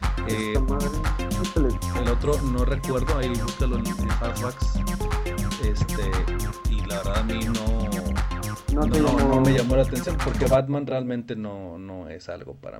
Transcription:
Already playing: analog synth pad C6
0.04 acid bass F2, kick, snare, clap, closed hi-hat, shaker
0.17 acid bass F2, synth stab C4 F4 C5, closed hi-hat
0.29 acid bass G#2, closed hi-hat, open hi-hat, shaker
0.43 snare, closed hi-hat, shaker
0.55 acid bass F2, kick, closed hi-hat, shaker
0.68 sub bass F1, acid bass F2, closed hi-hat, low conga, shaker
0.80 acid bass F3, closed hi-hat, open hi-hat, low conga, shaker
0.94 sub bass D#1, acid bass F1, snare, closed hi-hat, shaker
1.05 acid bass F2, kick, snare, clap, closed hi-hat, shaker
1.19 acid bass F2, synth stab C4 F4 C5, closed hi-hat, shaker
1.31 sub bass F1, acid bass G#2, snare, closed hi-hat, open hi-hat, low conga, shaker
1.44 snare, shaker
1.56 acid bass F2, kick, closed hi-hat, shaker
1.70 acid bass F2, closed hi-hat, shaker
1.82 acid bass F2, closed hi-hat, open hi-hat, shaker
1.95 sub bass G#1, acid bass D#2, synth stab C4 F4 C5, clap, closed hi-hat, shaker
2.07 acid bass F2, kick, snare, clap, closed hi-hat, shaker
2.21 acid bass F2, closed hi-hat
2.33 acid bass F2, closed hi-hat, open hi-hat, shaker
2.46 snare, closed hi-hat, shaker
2.58 sub bass F1, acid bass F2, kick, closed hi-hat, shaker
2.72 acid bass F2, closed hi-hat
2.84 acid bass F3, closed hi-hat, open hi-hat, shaker
2.97 sub bass D#1, acid bass F1, closed hi-hat, shaker
3.09 acid bass F2, kick, snare, clap, closed hi-hat, shaker
3.22 acid bass F2, synth stab C4 F4 C5, snare, closed hi-hat, shaker
3.34 sub bass F1, acid bass G#2, closed hi-hat, open hi-hat, shaker
3.48 snare, closed hi-hat, shaker
3.60 acid bass F2, kick, closed hi-hat, open hi-hat, shaker
3.73 acid bass F2, closed hi-hat, low conga
3.85 acid bass F3, closed hi-hat, open hi-hat, low conga, shaker
3.99 acid bass F1, sub bass C2, closed hi-hat, low conga, shaker
4.10 acid bass F2, kick, snare, clap, closed hi-hat, shaker
4.24 acid bass F2, synth stab C4 F4 C5, closed hi-hat
4.36 acid bass G#2, closed hi-hat, open hi-hat, shaker
4.50 snare, closed hi-hat, shaker
4.62 acid bass F2, kick, closed hi-hat, shaker
4.75 sub bass F1, acid bass F2, closed hi-hat, low conga
4.87 acid bass F3, closed hi-hat, open hi-hat, low conga, shaker
5.00 sub bass D#1, acid bass F1, soft synth lead G#4, snare, closed hi-hat, shaker
5.12 acid bass F2, soft synth lead G#4, kick, snare, clap, closed hi-hat, shaker
5.26 acid bass F2, synth stab C4 F4 C5, closed hi-hat, shaker
5.38 sub bass F1, acid bass G#2, closed hi-hat, open hi-hat, low conga, shaker
5.51 snare, closed hi-hat, shaker
5.63 acid bass F2, kick, closed hi-hat, shaker
5.77 acid bass F2, closed hi-hat
5.89 sub bass F1, acid bass F3, closed hi-hat, open hi-hat, shaker
6.02 acid bass F1, clap, closed hi-hat, shaker
6.14 acid bass F2, kick, snare, clap, closed hi-hat, shaker
6.27 acid bass F2, synth stab C4 F4 C5, closed hi-hat
6.40 acid bass G#2, closed hi-hat, open hi-hat, shaker
6.53 snare, closed hi-hat, shaker
6.65 sub bass F1, acid bass F2, kick, closed hi-hat, shaker
6.78 acid bass F2, closed hi-hat
6.90 acid bass F3, closed hi-hat, open hi-hat, shaker
7.04 sub bass D#1, acid bass F1, closed hi-hat, shaker
7.15 acid bass F2, kick, snare, clap, closed hi-hat, shaker
7.29 acid bass F2, synth stab C4 F4 C5, snare, closed hi-hat, shaker
7.41 sub bass F1, acid bass G#2, closed hi-hat, open hi-hat, shaker
7.55 snare, closed hi-hat, shaker
7.67 acid bass F2, kick, closed hi-hat, open hi-hat, shaker
7.80 acid bass F2, closed hi-hat, low conga
7.92 acid bass F3, closed hi-hat, open hi-hat, low conga, shaker
8.05 acid bass F1, sub bass C2, closed hi-hat, low conga, shaker
8.17 acid bass F2, kick, snare, clap, closed hi-hat, shaker
8.31 acid bass F2, synth stab C4 F4 C5, closed hi-hat
8.43 acid bass G#2, closed hi-hat, open hi-hat, shaker
8.56 snare, closed hi-hat, shaker
8.68 acid bass F2, kick, closed hi-hat, shaker
8.82 sub bass F1, acid bass F2, closed hi-hat, low conga, shaker
8.94 acid bass F3, snare, closed hi-hat, open hi-hat, low conga, shaker
9.07 sub bass D#1, acid bass F1, snare, closed hi-hat, shaker
9.19 acid bass F2, kick, snare, clap, closed hi-hat, shaker
9.33 acid bass F2, synth stab C4 F4 C5, closed hi-hat, shaker
9.45 sub bass F1, acid bass G#2, snare, closed hi-hat, open hi-hat, low conga, shaker
9.58 snare, closed hi-hat, shaker
9.70 acid bass F2, kick, closed hi-hat, shaker
9.83 acid bass F2, closed hi-hat, shaker
9.96 acid bass F3, closed hi-hat, open hi-hat, shaker
10.09 acid bass F1, sub bass G#1, clap, closed hi-hat, shaker
10.21 acid bass F2, snare, clap, closed hi-hat, shaker
10.28 snare, closed hi-hat
10.34 acid bass F2, snare, closed hi-hat, high tom, shaker
10.40 snare, closed hi-hat
10.46 acid bass G#2, snare, closed hi-hat, open hi-hat, mid tom, shaker
10.53 snare, closed hi-hat

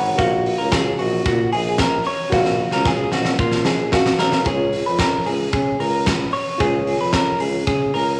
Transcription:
Already playing: tuba G#1, reed electric piano A#4 B4 F#5 A#5, clean electric guitar C#5
0.16 tuba A#1, reed electric piano F#4 A#4 F5, clean electric guitar F#4, kick, closed hi-hat
0.46 open hi-hat
0.58 tuba C#2, clean electric guitar A#4
0.72 clean electric guitar G#4, kick, snare, closed hi-hat
0.99 tuba A#1, clean electric guitar F#4, open hi-hat
1.25 tuba A#2, clean electric guitar F#4, kick, closed hi-hat
1.52 tuba A#1, clean electric guitar G#4, open hi-hat
1.78 clean electric guitar A#4, kick, snare, closed hi-hat
2.05 clean electric guitar C#5, open hi-hat
2.30 tuba A#1, reed electric piano F#4 A#4 F5, clean electric guitar F#4, kick, snare
2.45 snare
2.71 tuba C#2, clean electric guitar A#4, snare
2.85 clean electric guitar G#4, kick, snare
3.12 tuba A#1, clean electric guitar F#4, snare
3.25 snare
3.39 tuba A#2, clean electric guitar F4, kick
3.51 snare
3.65 tuba A#1, clean electric guitar G#4, snare
3.92 reed electric piano F#4 A#4 F5, clean electric guitar F#4, kick, snare
4.06 snare
4.19 tuba B1, clean electric guitar A#4, snare
4.32 snare
4.44 tuba C#2, reed electric piano F4 G#4 C#5, clean electric guitar G#4, kick, closed hi-hat
4.73 open hi-hat
4.86 tuba F2, clean electric guitar B4
4.99 clean electric guitar A#4, kick, snare, closed hi-hat
5.26 tuba C#2, clean electric guitar G#4, open hi-hat
5.53 tuba C#3, clean electric guitar G#4, kick, closed hi-hat
5.80 tuba C#2, clean electric guitar A#4, open hi-hat
6.06 clean electric guitar B4, kick, snare, closed hi-hat
6.33 clean electric guitar C#5, open hi-hat
6.58 tuba C#2, reed electric piano F4 G#4 C#5, clean electric guitar G#4, kick, closed hi-hat
6.87 open hi-hat
7.00 tuba F2, clean electric guitar B4
7.13 clean electric guitar A#4, kick, snare, closed hi-hat
7.40 tuba C#2, clean electric guitar G#4, open hi-hat
7.67 tuba C#3, clean electric guitar G#4, kick, closed hi-hat
7.94 tuba C#2, clean electric guitar A#4, open hi-hat

